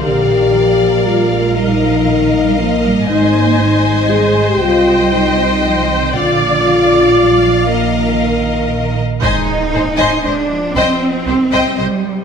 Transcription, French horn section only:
X:1
M:3/4
L:1/16
Q:1/4=118
K:Ablyd
V:1 name="French horn section"
G8 F4 | E8 B,4 | E4 E4 A3 G | F4 E6 z2 |
F12 | B,8- B,2 z2 | A,4 B,2 C2 A,2 F,2- | F,4 E,2 G,6 |]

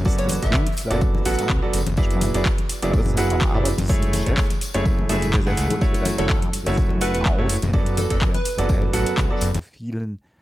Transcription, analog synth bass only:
X:1
M:4/4
L:1/16
Q:"Swing 16ths" 1/4=125
K:Bdor
V:1 name="Analog synth bass" clef=bass
F,,,3 F,,, z3 F,,,3 A,,, z C,, z F,,, F,,,- | F,,,3 F,,, z3 F,,,4 E,,, z F,,,2 F,,,- | F,,,3 F,,, z3 F,,,3 F,,,3 F,,, C,, z | z3 F,,, z3 F,,,4 E,,, z F,,,2 F,,,- |
F,,,3 F,,, z3 F,,,3 A,,, z C,, z F,,, F,,, |]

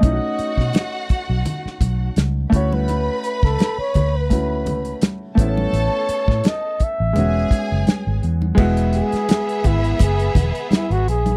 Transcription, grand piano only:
X:1
M:4/4
L:1/8
Q:"Swing 16ths" 1/4=84
K:E
V:1 name="Grand piano"
[A,CDEF]6- [A,CDEF] [A,CEF]- | [A,CEF]4 [A,CEF]3 [A,B,CE]- | [A,B,CE]4 [G,B,CF]4 | [G,B,EF]8 |]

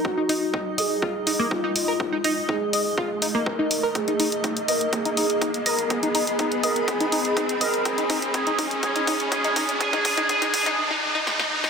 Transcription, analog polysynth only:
X:1
M:4/4
L:1/8
Q:1/4=123
K:Abdor
V:1 name="Analog polysynth"
G3 A3 F2- | F2 A4 B2 | A3 B A3 B | A3 B A3 B |
A2 A2 A2 A2 | A A A A z4 |]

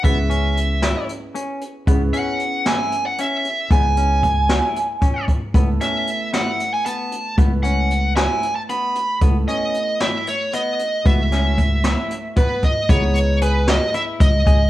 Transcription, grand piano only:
X:1
M:7/8
L:1/8
Q:1/4=114
K:C#m
V:1 name="Grand piano"
[B,CEG]6- [B,CEG] | [B,CEG]6- [B,CEG] | [B,DEG]6- [B,DEG] | [A,B,EA]6- [A,B,EA] |
[A,B,EB]6- [A,B,EB] | [A,B,EA]6- [A,B,EA] | [A,B,EF]6- [A,B,EF] | [B,DEG]6- [B,DEG] |]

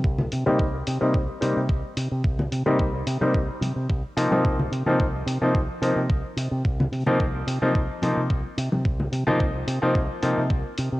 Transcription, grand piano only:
X:1
M:4/4
L:1/16
Q:"Swing 16ths" 1/4=109
K:Ab
V:1 name="Grand piano"
z3 [G,B,CE] z3 [G,B,CE] z2 [G,B,CE] z4 z | z3 [G,B,CE] z3 [G,B,CE] z6 [F,B,CE] [F,B,CE]- | [F,B,CE] z2 [F,B,CE] z3 [F,B,CE] z2 [F,B,CE] z4 z | z3 [F,B,CE] z3 [F,B,CE] z2 [F,B,CE] z4 z |
z3 [F,B,CE] z3 [F,B,CE] z2 [F,B,CE] z4 z |]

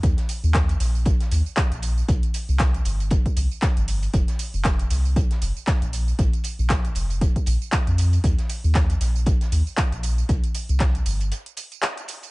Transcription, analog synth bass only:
X:1
M:4/4
L:1/16
Q:"Swing 16ths" 1/4=117
K:Ebmix
V:1 name="Analog synth bass" clef=bass
E,, z2 E,,2 z B,,,2 z2 E,, z2 B,,,2 z | C,, z2 C,,2 z G,,,2 z2 C,, z2 G,,,2 z | F,,, z2 F,,,2 z C,,2 z2 F,,, z2 B,,,2 z | B,,, z2 B,,,2 z F,,,2 z2 B,,, z2 F,,2 z |
E,, z2 E,,2 z B,,,2 z2 E,, z2 B,,,2 z | C,, z2 C,,2 z G,,,2 z8 |]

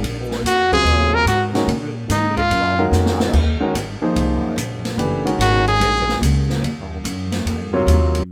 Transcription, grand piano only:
X:1
M:4/4
L:1/8
Q:"Swing" 1/4=146
K:Ebdor
V:1 name="Grand piano"
z3 [D,G,CFA]3 z [E,A,DGB] | z4 z [E,A,DGB]3 | z [E,A,DGB] z [F,B,EAc]3 z2 | [_F,=A,=D=G_c] [E,_A,_D_GB]4 z3 |
z4 z [C,G,FBd]3 |]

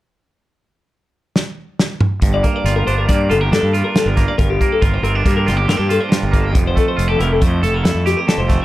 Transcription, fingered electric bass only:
X:1
M:5/4
L:1/16
Q:1/4=139
K:Gdor
V:1 name="Fingered electric bass" clef=bass
z16 z4 | G,,,2 z2 G,,,2 G,,,2 G,,2 G,,,2 G,, G,,2 z2 G,,,2 z | G,,,2 z2 G,,,2 G,,,2 G,,2 G,,,2 G,, G,,2 z2 G,,,3 | F,,,2 z2 F,,,2 F,,,2 F,,2 F,,,2 F,, F,,2 z2 F,,,2 z |]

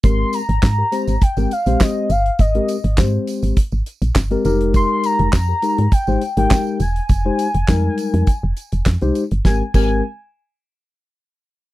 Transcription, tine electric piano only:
X:1
M:4/4
L:1/16
Q:1/4=102
K:Ab
V:1 name="Tine electric piano"
[A,CGB]2 z3 [GB] [A,CGc] z2 [A,CGB] z [A,CGc]3 z2 | z [A,CGB] z2 [A,CGc]4 z4 z [A,CGB] [G,A,EGB]2- | [G,A,EGB]4 z [GB] [A,EGB] z2 [A,EGc] z [A,EGB]3 z2 | z [A,EGc] z2 [G,A,EB]4 z4 z [A,EGc] z2 |
[A,CGB] z [A,CGB]2 z12 |]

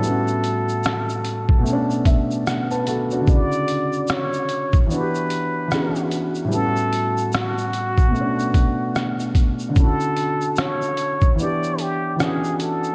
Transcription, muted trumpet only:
X:1
M:4/4
L:1/8
Q:"Swing 16ths" 1/4=74
K:D
V:1 name="Muted trumpet"
A4- A z3 | d2 c2 B3 z | A2 F4- F z | A2 c2 d G ^G A |]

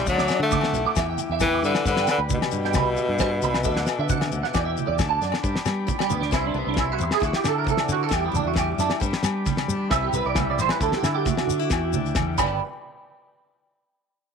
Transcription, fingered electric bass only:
X:1
M:4/4
L:1/16
Q:1/4=134
K:G
V:1 name="Fingered electric bass" clef=bass
D,,2 z D,3 B,,, z E,,2 z E,,3 G,, z | G,,2 z D,,2 z G,,2 C,,2 z G,,3 C,,2 | D,,2 z D,3 D,, z E,,2 z E,, D,,2 F,, z | G,, z G,2 z2 D,,2 C,,2 C,, C,,3 E,, z |
D,, z D,2 z2 D,2 E,,2 E,, E,,3 F,, z | G,, z G,2 z2 G,2 C,,2 C,, C,,3 A,,, z | D,, z D,2 z2 D,2 E,,2 D,,2 E,,2 G,,,2 | z16 |]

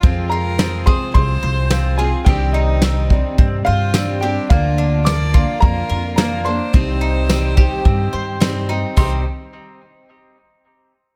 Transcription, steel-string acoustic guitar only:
X:1
M:4/4
L:1/8
Q:1/4=107
K:Cm
V:1 name="Steel-string acoustic guitar"
[F,CFA]2 [F,CFA] [CFA]3 [F,CFA] [CFA] | [C,E,G,CDG]2 [G,CDG] [G,CDG]3 [G,CDG] [G,CDG] | [D,F,B,DB]2 [F,B,DB] [B,DB]3 [F,B,DB] [B,DB] | [C,G,CEG]2 [G,CEG] [CEG]3 [G,CEG] [CEG] |
[C,G,CEG] z6 z |]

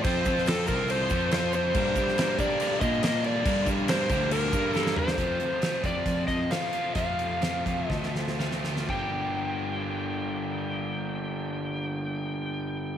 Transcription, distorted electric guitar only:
X:1
M:4/4
L:1/8
Q:1/4=136
K:Gm
V:1 name="Distorted electric guitar"
[F,CFA] [CFA] [F,CFA] [CFA] [F,CFA] [CFA] [F,CFA]2 | [G,,D,G,B,DB] [G,B,DB] [G,B,DB] [G,B,DB] [G,,D,G,B,DB] [G,B,DB] [G,B,DB]2 | [G,,D,G,B,DB] [G,B,DB] [G,B,DB] [G,B,DB] [G,,D,G,B,DB] [G,B,DB] [G,B,DB]2 | [F,,C,F,A,CF]2 [F,,C,F,A,CF] [F,A,CF]3 [F,A,CF] [F,A,CF] |
[F,,C,F,A,CF]2 [F,,C,F,A,CF] [F,A,CF]3 [F,A,CF] [F,A,CF] | [G,,D,G,B,DG]8- | [G,,D,G,B,DG]8 |]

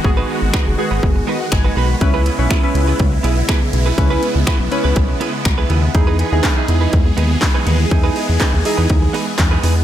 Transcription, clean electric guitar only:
X:1
M:4/4
L:1/16
Q:1/4=122
K:C#dor
V:1 name="Clean electric guitar"
z [G,DFB] [G,DFB] z [G,DFB]2 z [G,DFB] z2 [G,DFB]2 z [G,DFB] [G,DFB]2 | z [B,EGB] [B,EGB] z [B,EGB]2 z [B,EGB] z2 [B,EGB]2 [B,EGB]2 z [B,EGB] | z [B,EGB] [B,EGB] z [B,EGB]2 z [B,EGB] z2 [B,EGB]2 z [B,EGB] [B,EGB]2 | z [B,DGB] [B,DGB] z [B,DGB]2 z [B,DGB] z2 [B,DGB]2 z [B,DGB] [B,DGB]2 |
z [B,DGB] [B,DGB] z [B,DGB]2 z [B,DGB] z2 [B,DGB]2 z [B,DGB] [B,DGB]2 |]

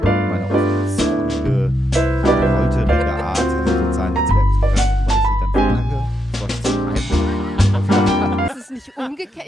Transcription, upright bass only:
X:1
M:3/4
L:1/8
Q:"Swing" 1/4=127
K:G
V:1 name="Upright bass" clef=bass
G,,4 D,,2 | C,,4 C,,2 | D,,6 | G,,,6 |
_B,,,6 | [K:Eb] E,,2 G,,2 F,,2 |]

